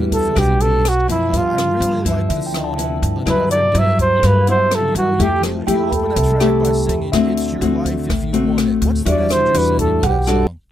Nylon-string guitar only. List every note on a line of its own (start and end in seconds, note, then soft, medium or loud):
0.00 0.33 E3 medium
0.00 0.31 G3 medium
0.00 0.32 D4 medium
0.00 0.32 F#4 medium
0.35 1.30 B2 medium
0.35 0.84 G3 medium
0.35 0.84 D4 medium
0.35 0.84 F#4 medium
1.08 2.01 F3 medium
1.08 2.01 B3 medium
1.33 2.27 G2 medium
2.05 2.74 F3 medium
2.05 2.74 B3 medium
2.05 2.74 E4 medium
2.30 3.24 D3 medium
2.78 3.24 F3 medium
2.78 3.24 B3 medium
2.78 3.24 E4 medium
3.26 4.20 G2 soft
3.26 3.70 F#3 medium
3.26 3.70 B3 medium
3.26 3.71 E4 medium
3.74 4.43 F#3 medium
3.74 4.43 B3 medium
3.74 4.43 E4 medium
4.22 5.17 G2 medium
4.48 5.16 F#3 medium
4.48 5.16 B3 medium
4.48 5.16 E4 medium
5.18 6.13 F3 medium
5.18 5.50 A3 medium
5.18 5.50 E4 medium
5.18 5.51 G4 medium
5.67 6.36 A3 medium
5.67 6.36 E4 medium
5.67 6.36 G4 medium
6.16 7.10 C3 medium
6.40 7.09 A3 medium
6.40 7.09 E4 medium
6.40 7.09 G4 medium
7.13 8.07 D3 medium
7.13 7.57 A3 medium
7.13 7.57 C4 medium
7.13 7.58 F#4 medium
7.61 8.09 A3 medium
7.61 8.09 C4 medium
7.61 8.09 F#4 medium
8.09 9.03 A2 medium
8.33 9.02 A3 medium
8.33 9.02 C4 medium
8.33 9.02 F#4 medium
9.05 10.00 E3 medium
9.05 9.50 G3 medium
9.05 9.50 D4 medium
9.05 9.51 F#4 medium
9.54 10.02 G3 medium
9.54 10.03 D4 medium
9.54 10.03 F#4 medium
10.02 10.47 B2 medium
10.27 10.47 G3 medium
10.27 10.47 D4 medium
10.27 10.47 F#4 medium